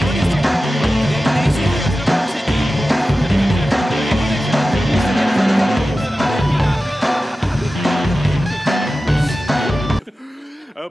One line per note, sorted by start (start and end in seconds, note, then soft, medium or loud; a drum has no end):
0.01 0.21 G2 medium
0.01 0.21 G3 loud
0.01 kick medium
0.01 crash medium
0.21 0.31 F2 medium
0.21 0.32 F3 loud
0.21 kick medium
0.21 crash medium
0.31 0.48 D2 medium
0.43 snare loud
0.43 crash medium
0.62 0.82 D2 loud
0.62 0.83 D3 loud
0.62 crash medium
0.83 1.03 A2 medium
0.83 1.03 A3 loud
0.83 kick loud
0.83 crash medium
1.03 1.13 D2 medium
1.03 crash medium
1.14 1.24 D2 medium
1.25 1.34 D2 medium
1.25 snare loud
1.25 crash medium
1.36 muted distorted electric guitar stroke medium
1.46 1.55 D2 medium
1.46 kick medium
1.46 crash medium
1.55 1.65 G2 medium
1.55 1.65 G3 medium
1.66 1.75 F2 loud
1.66 1.76 F3 loud
1.66 kick medium
1.66 crash medium
1.76 muted distorted electric guitar stroke medium
1.86 kick medium
1.86 crash medium
2.06 muted distorted electric guitar stroke medium
2.06 snare loud
2.06 crash medium
2.28 crash medium
2.48 2.66 D2 medium
2.48 2.68 D3 loud
2.48 kick loud
2.48 crash medium
2.67 2.77 D2 medium
2.67 crash medium
2.78 2.95 D2 medium
2.89 snare loud
2.89 crash medium
3.09 3.19 D2 medium
3.09 kick medium
3.09 crash medium
3.20 muted distorted electric guitar stroke medium
3.29 3.49 G2 medium
3.29 3.50 G3 loud
3.29 kick medium
3.29 crash medium
3.50 3.59 F2 medium
3.50 3.60 F3 loud
3.50 kick medium
3.50 crash medium
3.59 3.76 D2 medium
3.71 snare loud
3.71 crash medium
3.90 4.11 D2 medium
3.90 4.11 D3 loud
3.90 crash medium
4.11 4.31 A2 medium
4.11 4.32 A3 loud
4.11 kick loud
4.11 crash medium
4.32 4.42 D2 medium
4.32 crash medium
4.43 4.52 D2 medium
4.52 4.63 D2 medium
4.52 snare loud
4.52 crash loud
4.64 muted distorted electric guitar stroke medium
4.73 4.83 G#2 medium
4.73 4.84 G#3 medium
4.73 kick medium
4.73 crash medium
4.84 4.94 D2 medium
4.84 4.94 D3 medium
4.94 5.04 A2 medium
4.94 5.04 A3 loud
4.94 kick medium
4.94 snare medium
5.05 5.14 G2 loud
5.05 5.15 G3 loud
5.05 snare medium
5.15 5.35 A2 medium
5.15 5.35 A3 medium
5.15 snare medium
5.26 snare medium
5.36 5.66 G2 medium
5.36 5.67 G3 loud
5.36 snare medium
5.47 snare medium
5.57 snare loud
5.66 5.76 A2 medium
5.66 5.76 A3 loud
5.66 snare medium
5.77 5.87 D2 medium
5.77 5.87 D3 loud
5.77 kick loud
5.77 open hi-hat medium
5.88 muted distorted electric guitar stroke medium
5.97 6.15 D2 medium
5.97 6.17 E5 medium
5.97 open hi-hat medium
6.18 6.28 D2 medium
6.18 6.58 B4 medium
6.18 snare loud
6.18 open hi-hat medium
6.29 6.38 A2 medium
6.29 6.39 A3 medium
6.39 6.49 D2 medium
6.39 kick medium
6.39 open hi-hat soft
6.51 6.59 D2 medium
6.60 6.70 D2 medium
6.60 6.80 A4 medium
6.60 kick loud
6.60 open hi-hat medium
6.80 7.20 D5 medium
6.80 open hi-hat medium
7.01 snare loud
7.01 open hi-hat medium
7.22 open hi-hat medium
7.42 kick loud
7.42 open hi-hat medium
7.54 7.63 D2 medium
7.62 7.74 D2 medium
7.62 open hi-hat medium
7.75 8.04 F2 medium
7.75 8.05 F3 medium
7.84 snare loud
7.84 open hi-hat medium
8.04 muted distorted electric guitar stroke medium
8.04 kick medium
8.04 open hi-hat medium
8.16 8.35 D2 medium
8.16 8.35 D3 medium
8.25 kick loud
8.25 open hi-hat medium
8.37 muted distorted electric guitar stroke medium
8.46 8.86 A5 medium
8.46 open hi-hat medium
8.66 8.86 G2 medium
8.66 8.87 G3 loud
8.66 snare loud
8.66 open hi-hat medium
8.87 9.04 D2 medium
8.87 9.07 B5 medium
8.87 open hi-hat medium
9.07 9.17 D2 medium
9.07 9.17 D3 medium
9.07 9.28 F#5 medium
9.07 kick loud
9.07 open hi-hat medium
9.18 muted distorted electric guitar stroke medium
9.29 9.45 D2 medium
9.29 9.48 A5 medium
9.29 open hi-hat medium
9.48 9.58 D2 medium
9.48 9.69 F#5 medium
9.48 snare loud
9.48 open hi-hat medium
9.59 9.68 A2 medium
9.59 9.69 A3 medium
9.69 9.78 D2 medium
9.69 9.99 D5 medium
9.69 kick medium
9.69 open hi-hat soft
9.79 9.88 D2 medium
9.89 9.99 D2 medium
9.89 kick loud
9.89 open hi-hat medium